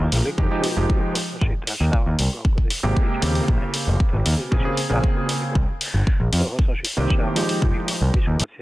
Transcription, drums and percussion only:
0.12 open hi-hat loud
0.38 kick loud
0.64 open hi-hat loud
0.90 kick loud
1.15 open hi-hat loud
1.41 kick loud
1.67 open hi-hat loud
1.93 kick loud
2.19 open hi-hat loud
2.45 kick loud
2.58 kick medium
2.70 open hi-hat medium
2.97 kick loud
3.22 open hi-hat loud
3.35 open hi-hat medium
3.48 kick loud
3.74 open hi-hat loud
4.00 kick loud
4.26 open hi-hat medium
4.52 kick loud
4.77 open hi-hat medium
5.04 kick loud
5.29 open hi-hat loud
5.55 kick loud
5.81 open hi-hat medium
6.07 kick loud
6.33 open hi-hat medium
6.59 kick loud
6.85 open hi-hat loud
7.10 kick loud
7.36 open hi-hat medium
7.49 open hi-hat medium
7.62 kick loud
7.88 open hi-hat medium
8.14 kick loud
8.40 open hi-hat medium

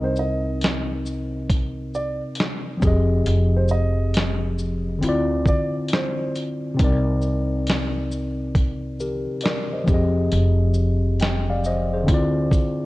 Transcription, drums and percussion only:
0.16 shaker soft
0.61 snare loud
0.61 closed hi-hat medium
1.06 shaker soft
1.50 kick medium
1.50 closed hi-hat medium
1.94 shaker soft
2.35 closed hi-hat medium
2.40 snare medium
2.82 kick loud
2.82 closed hi-hat soft
2.82 shaker soft
3.26 closed hi-hat medium
3.69 shaker soft
4.14 snare loud
4.14 closed hi-hat medium
4.59 shaker medium
5.03 closed hi-hat medium
5.46 kick medium
5.46 shaker soft
5.88 closed hi-hat medium
5.93 snare loud
6.35 closed hi-hat soft
6.35 shaker soft
6.79 kick loud
6.79 closed hi-hat medium
7.22 shaker soft
7.67 snare loud
7.67 closed hi-hat medium
8.12 shaker soft
8.55 kick medium
8.55 closed hi-hat medium
9.00 shaker soft
9.41 closed hi-hat medium
9.46 snare loud
9.88 kick loud
9.88 closed hi-hat soft
9.88 shaker soft
10.32 closed hi-hat medium
10.74 shaker soft
11.20 snare medium
11.20 closed hi-hat medium
11.64 shaker medium
12.08 kick medium
12.08 closed hi-hat medium
12.51 kick medium
12.51 closed hi-hat soft
12.51 shaker soft

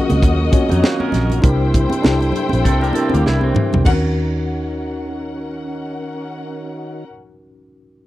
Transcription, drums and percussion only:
0.10 closed hi-hat soft
0.10 high conga medium
0.22 kick medium
0.22 closed hi-hat medium
0.22 muted conga soft
0.52 kick loud
0.52 closed hi-hat medium
0.52 high conga medium
0.69 closed hi-hat medium
0.69 high conga medium
0.84 snare loud
1.00 muted conga soft
1.00 high conga medium
1.12 snare soft
1.12 closed hi-hat medium
1.12 high conga medium
1.12 low conga medium
1.30 closed hi-hat medium
1.30 low conga medium
1.42 kick loud
1.42 closed hi-hat medium
1.42 muted conga soft
1.74 kick medium
1.74 closed hi-hat medium
1.90 closed hi-hat medium
1.90 high conga medium
2.04 snare loud
2.04 muted conga soft
2.21 closed hi-hat soft
2.21 muted conga soft
2.32 closed hi-hat medium
2.32 low conga medium
2.49 closed hi-hat soft
2.49 high conga medium
2.65 kick medium
2.65 closed hi-hat medium
2.81 closed hi-hat soft
2.81 muted conga soft
2.93 closed hi-hat medium
2.93 high conga medium
3.10 high conga medium
3.14 closed hi-hat medium
3.26 snare medium
3.41 high conga medium
3.55 mid tom medium
3.55 high conga medium
3.55 low conga medium
3.73 floor tom medium
3.73 low conga medium
3.85 kick medium
3.85 crash medium
3.85 high conga medium

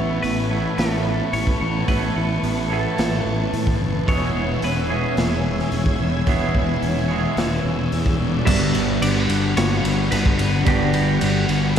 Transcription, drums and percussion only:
0.24 open hi-hat medium
0.78 snare loud
0.78 open hi-hat medium
1.33 open hi-hat medium
1.47 kick medium
1.88 kick medium
1.88 open hi-hat soft
2.44 open hi-hat soft
2.98 snare loud
2.98 open hi-hat medium
3.53 open hi-hat medium
3.67 kick medium
4.08 kick loud
4.08 open hi-hat soft
4.62 open hi-hat medium
5.17 snare loud
5.17 open hi-hat medium
5.59 snare soft
5.72 open hi-hat medium
5.86 kick medium
6.27 kick loud
6.27 open hi-hat soft
6.55 kick medium
6.83 open hi-hat soft
7.37 snare loud
7.37 open hi-hat medium
7.92 open hi-hat soft
8.06 kick medium
8.47 kick loud
8.47 crash loud
8.75 ride medium
9.02 ride loud
9.29 ride medium
9.57 snare loud
9.57 ride loud
9.85 ride medium
10.12 ride loud
10.26 kick medium
10.39 ride medium
10.66 kick loud
10.66 ride loud
10.94 ride medium
11.21 ride loud
11.49 ride medium

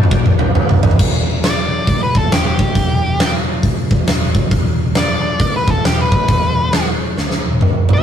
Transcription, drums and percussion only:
0.03 mid tom medium
0.11 kick loud
0.26 mid tom medium
0.39 mid tom medium
0.55 mid tom loud
0.69 floor tom medium
0.83 floor tom loud
0.91 floor tom medium
0.99 kick loud
0.99 crash loud
1.43 snare loud
1.43 open hi-hat soft
1.87 kick loud
1.87 open hi-hat medium
2.15 kick loud
2.32 snare loud
2.32 open hi-hat medium
2.59 kick loud
2.75 kick loud
2.75 open hi-hat medium
3.20 snare loud
3.20 open hi-hat medium
3.63 kick loud
3.63 open hi-hat medium
3.91 kick loud
4.07 snare loud
4.07 open hi-hat medium
4.35 kick loud
4.51 kick loud
4.51 open hi-hat medium
4.95 snare loud
4.95 open hi-hat medium
5.40 kick loud
5.40 open hi-hat medium
5.68 kick loud
5.85 snare loud
5.85 open hi-hat medium
6.12 kick loud
6.29 kick loud
6.29 open hi-hat medium
6.73 snare loud
6.73 open hi-hat medium
7.18 snare medium
7.31 snare medium
7.53 high tom medium
7.61 mid tom medium
7.89 floor tom loud
7.97 floor tom medium

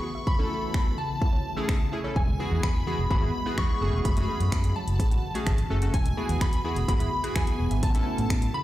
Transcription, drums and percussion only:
0.27 kick loud
0.74 finger snap loud
0.74 kick loud
1.22 kick loud
1.69 finger snap loud
1.69 kick loud
2.16 kick loud
2.63 finger snap loud
2.63 kick loud
3.11 kick loud
3.58 finger snap loud
3.58 kick loud
4.05 kick loud
4.05 closed hi-hat medium
4.17 closed hi-hat medium
4.40 closed hi-hat soft
4.52 finger snap loud
4.52 kick loud
4.52 closed hi-hat medium
4.64 closed hi-hat medium
4.88 closed hi-hat soft
4.99 kick loud
4.99 closed hi-hat medium
5.12 closed hi-hat soft
5.35 closed hi-hat medium
5.47 finger snap loud
5.47 kick loud
5.47 closed hi-hat medium
5.58 closed hi-hat medium
5.82 closed hi-hat medium
5.94 kick loud
5.94 closed hi-hat medium
6.06 closed hi-hat medium
6.29 closed hi-hat soft
6.41 finger snap loud
6.41 kick loud
6.41 closed hi-hat medium
6.53 closed hi-hat medium
6.76 closed hi-hat medium
6.88 kick loud
6.88 closed hi-hat medium
7.00 closed hi-hat soft
7.24 closed hi-hat medium
7.36 finger snap loud
7.36 kick loud
7.36 closed hi-hat medium
7.47 closed hi-hat medium
7.71 closed hi-hat soft
7.83 kick loud
7.83 closed hi-hat medium
7.95 closed hi-hat medium
8.18 closed hi-hat medium
8.30 finger snap loud
8.30 kick loud
8.30 closed hi-hat medium
8.42 closed hi-hat medium

